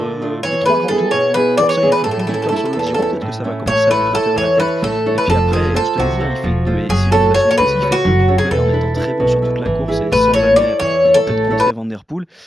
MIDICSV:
0, 0, Header, 1, 4, 480
1, 0, Start_track
1, 0, Key_signature, 3, "major"
1, 0, Tempo, 461184
1, 459, Time_signature, 7, 3, 24, 8
1, 12185, End_track
2, 0, Start_track
2, 0, Title_t, "Bouzouki"
2, 0, Program_c, 0, 25
2, 0, Note_on_c, 0, 69, 65
2, 182, Note_off_c, 0, 69, 0
2, 450, Note_on_c, 0, 73, 78
2, 678, Note_off_c, 0, 73, 0
2, 683, Note_on_c, 0, 71, 68
2, 913, Note_off_c, 0, 71, 0
2, 919, Note_on_c, 0, 69, 79
2, 1152, Note_off_c, 0, 69, 0
2, 1156, Note_on_c, 0, 73, 74
2, 1393, Note_off_c, 0, 73, 0
2, 1397, Note_on_c, 0, 71, 82
2, 1635, Note_off_c, 0, 71, 0
2, 1639, Note_on_c, 0, 74, 86
2, 1756, Note_off_c, 0, 74, 0
2, 1760, Note_on_c, 0, 73, 76
2, 1992, Note_off_c, 0, 73, 0
2, 1997, Note_on_c, 0, 71, 80
2, 2118, Note_off_c, 0, 71, 0
2, 2122, Note_on_c, 0, 69, 69
2, 2186, Note_off_c, 0, 69, 0
2, 2199, Note_on_c, 0, 69, 52
2, 2270, Note_off_c, 0, 69, 0
2, 2282, Note_on_c, 0, 69, 53
2, 2350, Note_off_c, 0, 69, 0
2, 2363, Note_on_c, 0, 69, 45
2, 2423, Note_off_c, 0, 69, 0
2, 2435, Note_on_c, 0, 69, 48
2, 2509, Note_off_c, 0, 69, 0
2, 2522, Note_on_c, 0, 69, 43
2, 2576, Note_off_c, 0, 69, 0
2, 2588, Note_on_c, 0, 69, 53
2, 2655, Note_off_c, 0, 69, 0
2, 2668, Note_on_c, 0, 69, 45
2, 2751, Note_off_c, 0, 69, 0
2, 2763, Note_on_c, 0, 69, 43
2, 2828, Note_off_c, 0, 69, 0
2, 2841, Note_on_c, 0, 69, 43
2, 2894, Note_off_c, 0, 69, 0
2, 2906, Note_on_c, 0, 69, 46
2, 2969, Note_off_c, 0, 69, 0
2, 2981, Note_on_c, 0, 69, 47
2, 3051, Note_off_c, 0, 69, 0
2, 3064, Note_on_c, 0, 69, 58
2, 3134, Note_off_c, 0, 69, 0
2, 3146, Note_on_c, 0, 69, 44
2, 3226, Note_off_c, 0, 69, 0
2, 3825, Note_on_c, 0, 73, 90
2, 4045, Note_off_c, 0, 73, 0
2, 4066, Note_on_c, 0, 71, 82
2, 4285, Note_off_c, 0, 71, 0
2, 4317, Note_on_c, 0, 69, 90
2, 4551, Note_off_c, 0, 69, 0
2, 4555, Note_on_c, 0, 73, 80
2, 4770, Note_off_c, 0, 73, 0
2, 4784, Note_on_c, 0, 71, 75
2, 5004, Note_off_c, 0, 71, 0
2, 5036, Note_on_c, 0, 69, 78
2, 5384, Note_off_c, 0, 69, 0
2, 5389, Note_on_c, 0, 71, 74
2, 5506, Note_off_c, 0, 71, 0
2, 5513, Note_on_c, 0, 69, 78
2, 5729, Note_off_c, 0, 69, 0
2, 5756, Note_on_c, 0, 68, 68
2, 5993, Note_off_c, 0, 68, 0
2, 5999, Note_on_c, 0, 69, 91
2, 6235, Note_off_c, 0, 69, 0
2, 6239, Note_on_c, 0, 66, 62
2, 6906, Note_off_c, 0, 66, 0
2, 7180, Note_on_c, 0, 68, 89
2, 7401, Note_off_c, 0, 68, 0
2, 7411, Note_on_c, 0, 69, 77
2, 7636, Note_off_c, 0, 69, 0
2, 7644, Note_on_c, 0, 73, 94
2, 7800, Note_off_c, 0, 73, 0
2, 7813, Note_on_c, 0, 73, 72
2, 7881, Note_off_c, 0, 73, 0
2, 7885, Note_on_c, 0, 71, 86
2, 8243, Note_on_c, 0, 66, 95
2, 8261, Note_off_c, 0, 71, 0
2, 8695, Note_off_c, 0, 66, 0
2, 8725, Note_on_c, 0, 68, 70
2, 8854, Note_off_c, 0, 68, 0
2, 8858, Note_on_c, 0, 69, 73
2, 10255, Note_off_c, 0, 69, 0
2, 10538, Note_on_c, 0, 71, 77
2, 10752, Note_off_c, 0, 71, 0
2, 10757, Note_on_c, 0, 73, 85
2, 10989, Note_off_c, 0, 73, 0
2, 10993, Note_on_c, 0, 74, 94
2, 11227, Note_off_c, 0, 74, 0
2, 11236, Note_on_c, 0, 73, 86
2, 11598, Note_on_c, 0, 69, 94
2, 11617, Note_off_c, 0, 73, 0
2, 12071, Note_on_c, 0, 71, 75
2, 12102, Note_off_c, 0, 69, 0
2, 12185, Note_off_c, 0, 71, 0
2, 12185, End_track
3, 0, Start_track
3, 0, Title_t, "Nylon-string guitar"
3, 0, Program_c, 1, 24
3, 0, Note_on_c, 1, 50, 52
3, 0, Note_on_c, 1, 57, 43
3, 0, Note_on_c, 1, 62, 39
3, 0, Note_on_c, 1, 65, 49
3, 126, Note_off_c, 1, 57, 0
3, 131, Note_off_c, 1, 62, 0
3, 131, Note_off_c, 1, 65, 0
3, 225, Note_on_c, 1, 57, 49
3, 228, Note_on_c, 1, 62, 42
3, 232, Note_on_c, 1, 65, 51
3, 415, Note_off_c, 1, 57, 0
3, 415, Note_off_c, 1, 62, 0
3, 419, Note_off_c, 1, 65, 0
3, 452, Note_off_c, 1, 50, 0
3, 460, Note_on_c, 1, 52, 55
3, 695, Note_on_c, 1, 59, 41
3, 702, Note_on_c, 1, 64, 44
3, 704, Note_on_c, 1, 68, 48
3, 923, Note_off_c, 1, 59, 0
3, 925, Note_off_c, 1, 52, 0
3, 929, Note_off_c, 1, 64, 0
3, 934, Note_off_c, 1, 68, 0
3, 935, Note_on_c, 1, 59, 41
3, 942, Note_on_c, 1, 64, 38
3, 946, Note_on_c, 1, 68, 51
3, 1174, Note_on_c, 1, 47, 56
3, 1321, Note_off_c, 1, 59, 0
3, 1325, Note_off_c, 1, 64, 0
3, 1327, Note_off_c, 1, 68, 0
3, 1414, Note_on_c, 1, 59, 40
3, 1418, Note_on_c, 1, 64, 40
3, 1420, Note_on_c, 1, 68, 46
3, 1642, Note_off_c, 1, 47, 0
3, 1653, Note_on_c, 1, 52, 58
3, 1800, Note_off_c, 1, 59, 0
3, 1801, Note_off_c, 1, 64, 0
3, 1804, Note_off_c, 1, 68, 0
3, 1898, Note_on_c, 1, 59, 44
3, 1902, Note_on_c, 1, 64, 47
3, 1903, Note_on_c, 1, 68, 52
3, 2090, Note_off_c, 1, 64, 0
3, 2091, Note_off_c, 1, 59, 0
3, 2093, Note_off_c, 1, 68, 0
3, 2121, Note_off_c, 1, 52, 0
3, 2139, Note_on_c, 1, 45, 58
3, 2369, Note_on_c, 1, 57, 46
3, 2380, Note_on_c, 1, 61, 40
3, 2384, Note_on_c, 1, 64, 50
3, 2604, Note_off_c, 1, 45, 0
3, 2609, Note_off_c, 1, 57, 0
3, 2610, Note_off_c, 1, 61, 0
3, 2614, Note_off_c, 1, 64, 0
3, 2621, Note_on_c, 1, 57, 42
3, 2624, Note_on_c, 1, 61, 35
3, 2626, Note_on_c, 1, 64, 48
3, 2866, Note_on_c, 1, 40, 55
3, 3004, Note_off_c, 1, 57, 0
3, 3005, Note_off_c, 1, 61, 0
3, 3007, Note_off_c, 1, 64, 0
3, 3100, Note_on_c, 1, 57, 42
3, 3105, Note_on_c, 1, 61, 40
3, 3114, Note_on_c, 1, 64, 47
3, 3328, Note_off_c, 1, 40, 0
3, 3350, Note_on_c, 1, 45, 55
3, 3483, Note_off_c, 1, 57, 0
3, 3486, Note_off_c, 1, 61, 0
3, 3492, Note_off_c, 1, 64, 0
3, 3582, Note_on_c, 1, 57, 48
3, 3585, Note_on_c, 1, 61, 42
3, 3591, Note_on_c, 1, 64, 51
3, 3773, Note_off_c, 1, 57, 0
3, 3774, Note_off_c, 1, 61, 0
3, 3776, Note_off_c, 1, 64, 0
3, 3810, Note_off_c, 1, 45, 0
3, 3818, Note_on_c, 1, 57, 60
3, 4056, Note_on_c, 1, 64, 47
3, 4062, Note_on_c, 1, 69, 45
3, 4068, Note_on_c, 1, 73, 56
3, 4283, Note_off_c, 1, 64, 0
3, 4284, Note_off_c, 1, 57, 0
3, 4288, Note_off_c, 1, 69, 0
3, 4292, Note_off_c, 1, 73, 0
3, 4295, Note_on_c, 1, 64, 45
3, 4300, Note_on_c, 1, 69, 38
3, 4305, Note_on_c, 1, 73, 42
3, 4540, Note_on_c, 1, 52, 60
3, 4680, Note_off_c, 1, 64, 0
3, 4683, Note_off_c, 1, 69, 0
3, 4686, Note_off_c, 1, 73, 0
3, 4767, Note_on_c, 1, 64, 46
3, 4771, Note_on_c, 1, 69, 41
3, 4777, Note_on_c, 1, 73, 46
3, 5004, Note_off_c, 1, 52, 0
3, 5016, Note_on_c, 1, 57, 57
3, 5155, Note_off_c, 1, 64, 0
3, 5156, Note_off_c, 1, 69, 0
3, 5161, Note_off_c, 1, 73, 0
3, 5267, Note_on_c, 1, 64, 54
3, 5270, Note_on_c, 1, 69, 45
3, 5274, Note_on_c, 1, 73, 57
3, 5456, Note_off_c, 1, 64, 0
3, 5456, Note_off_c, 1, 69, 0
3, 5457, Note_off_c, 1, 73, 0
3, 5482, Note_off_c, 1, 57, 0
3, 5509, Note_on_c, 1, 53, 61
3, 5739, Note_on_c, 1, 65, 49
3, 5742, Note_on_c, 1, 69, 43
3, 5747, Note_on_c, 1, 72, 55
3, 5962, Note_off_c, 1, 65, 0
3, 5965, Note_off_c, 1, 69, 0
3, 5969, Note_off_c, 1, 53, 0
3, 5970, Note_off_c, 1, 72, 0
3, 5974, Note_on_c, 1, 65, 47
3, 5978, Note_on_c, 1, 69, 43
3, 5982, Note_on_c, 1, 72, 46
3, 6221, Note_on_c, 1, 48, 71
3, 6359, Note_off_c, 1, 65, 0
3, 6361, Note_off_c, 1, 69, 0
3, 6364, Note_off_c, 1, 72, 0
3, 6456, Note_on_c, 1, 69, 37
3, 6458, Note_on_c, 1, 77, 43
3, 6463, Note_on_c, 1, 72, 51
3, 6684, Note_off_c, 1, 48, 0
3, 6703, Note_on_c, 1, 53, 58
3, 6840, Note_off_c, 1, 77, 0
3, 6841, Note_off_c, 1, 69, 0
3, 6845, Note_off_c, 1, 72, 0
3, 6938, Note_on_c, 1, 65, 51
3, 6938, Note_on_c, 1, 69, 43
3, 6944, Note_on_c, 1, 72, 52
3, 7128, Note_off_c, 1, 69, 0
3, 7130, Note_off_c, 1, 65, 0
3, 7133, Note_off_c, 1, 72, 0
3, 7165, Note_off_c, 1, 53, 0
3, 7174, Note_on_c, 1, 54, 58
3, 7402, Note_on_c, 1, 66, 47
3, 7411, Note_on_c, 1, 69, 44
3, 7415, Note_on_c, 1, 73, 58
3, 7639, Note_off_c, 1, 66, 0
3, 7640, Note_off_c, 1, 54, 0
3, 7646, Note_off_c, 1, 69, 0
3, 7648, Note_off_c, 1, 73, 0
3, 7651, Note_on_c, 1, 66, 42
3, 7657, Note_on_c, 1, 69, 41
3, 7663, Note_on_c, 1, 73, 47
3, 7906, Note_on_c, 1, 49, 65
3, 8037, Note_off_c, 1, 66, 0
3, 8041, Note_off_c, 1, 69, 0
3, 8043, Note_off_c, 1, 73, 0
3, 8136, Note_on_c, 1, 66, 45
3, 8142, Note_on_c, 1, 69, 42
3, 8148, Note_on_c, 1, 73, 48
3, 8367, Note_off_c, 1, 49, 0
3, 8373, Note_on_c, 1, 54, 65
3, 8520, Note_off_c, 1, 66, 0
3, 8524, Note_off_c, 1, 69, 0
3, 8526, Note_off_c, 1, 73, 0
3, 8616, Note_on_c, 1, 66, 50
3, 8620, Note_on_c, 1, 69, 44
3, 8627, Note_on_c, 1, 73, 50
3, 8808, Note_off_c, 1, 66, 0
3, 8811, Note_off_c, 1, 69, 0
3, 8813, Note_off_c, 1, 73, 0
3, 8840, Note_off_c, 1, 54, 0
3, 8856, Note_on_c, 1, 52, 55
3, 9085, Note_on_c, 1, 64, 47
3, 9096, Note_on_c, 1, 71, 50
3, 9320, Note_off_c, 1, 64, 0
3, 9321, Note_off_c, 1, 52, 0
3, 9324, Note_off_c, 1, 71, 0
3, 9333, Note_on_c, 1, 64, 40
3, 9336, Note_on_c, 1, 71, 48
3, 9574, Note_on_c, 1, 47, 59
3, 9718, Note_off_c, 1, 64, 0
3, 9720, Note_off_c, 1, 71, 0
3, 9805, Note_on_c, 1, 64, 43
3, 9812, Note_on_c, 1, 71, 50
3, 10040, Note_off_c, 1, 47, 0
3, 10047, Note_on_c, 1, 52, 56
3, 10194, Note_off_c, 1, 64, 0
3, 10196, Note_off_c, 1, 71, 0
3, 10284, Note_on_c, 1, 64, 48
3, 10290, Note_on_c, 1, 68, 42
3, 10293, Note_on_c, 1, 71, 52
3, 10481, Note_off_c, 1, 64, 0
3, 10485, Note_off_c, 1, 68, 0
3, 10485, Note_off_c, 1, 71, 0
3, 10517, Note_off_c, 1, 52, 0
3, 10528, Note_on_c, 1, 57, 61
3, 10769, Note_on_c, 1, 64, 46
3, 10778, Note_on_c, 1, 69, 44
3, 10779, Note_on_c, 1, 73, 57
3, 10995, Note_off_c, 1, 64, 0
3, 10998, Note_off_c, 1, 57, 0
3, 11000, Note_off_c, 1, 69, 0
3, 11006, Note_off_c, 1, 73, 0
3, 11007, Note_on_c, 1, 64, 42
3, 11012, Note_on_c, 1, 69, 36
3, 11018, Note_on_c, 1, 73, 52
3, 11265, Note_on_c, 1, 52, 68
3, 11395, Note_off_c, 1, 64, 0
3, 11398, Note_off_c, 1, 69, 0
3, 11402, Note_off_c, 1, 73, 0
3, 11497, Note_on_c, 1, 64, 44
3, 11502, Note_on_c, 1, 69, 42
3, 11506, Note_on_c, 1, 73, 52
3, 11726, Note_off_c, 1, 52, 0
3, 11734, Note_on_c, 1, 57, 56
3, 11882, Note_off_c, 1, 64, 0
3, 11882, Note_off_c, 1, 69, 0
3, 11886, Note_off_c, 1, 73, 0
3, 11974, Note_on_c, 1, 64, 53
3, 11983, Note_on_c, 1, 69, 46
3, 11989, Note_on_c, 1, 73, 52
3, 12167, Note_off_c, 1, 64, 0
3, 12173, Note_off_c, 1, 69, 0
3, 12175, Note_off_c, 1, 73, 0
3, 12185, Note_off_c, 1, 57, 0
3, 12185, End_track
4, 0, Start_track
4, 0, Title_t, "Upright bass"
4, 0, Program_c, 2, 32
4, 3809, Note_on_c, 2, 33, 102
4, 4316, Note_off_c, 2, 33, 0
4, 4538, Note_on_c, 2, 40, 79
4, 4874, Note_off_c, 2, 40, 0
4, 5023, Note_on_c, 2, 33, 91
4, 5357, Note_off_c, 2, 33, 0
4, 5493, Note_on_c, 2, 29, 105
4, 5998, Note_off_c, 2, 29, 0
4, 6225, Note_on_c, 2, 36, 84
4, 6558, Note_off_c, 2, 36, 0
4, 6699, Note_on_c, 2, 28, 94
4, 7034, Note_off_c, 2, 28, 0
4, 7171, Note_on_c, 2, 30, 100
4, 7677, Note_off_c, 2, 30, 0
4, 7897, Note_on_c, 2, 37, 90
4, 8232, Note_off_c, 2, 37, 0
4, 8379, Note_on_c, 2, 30, 104
4, 8714, Note_off_c, 2, 30, 0
4, 8860, Note_on_c, 2, 28, 100
4, 9362, Note_off_c, 2, 28, 0
4, 9572, Note_on_c, 2, 35, 85
4, 9909, Note_off_c, 2, 35, 0
4, 10051, Note_on_c, 2, 32, 90
4, 10389, Note_off_c, 2, 32, 0
4, 10531, Note_on_c, 2, 33, 102
4, 11037, Note_off_c, 2, 33, 0
4, 11250, Note_on_c, 2, 40, 82
4, 11588, Note_off_c, 2, 40, 0
4, 11730, Note_on_c, 2, 33, 104
4, 12068, Note_off_c, 2, 33, 0
4, 12185, End_track
0, 0, End_of_file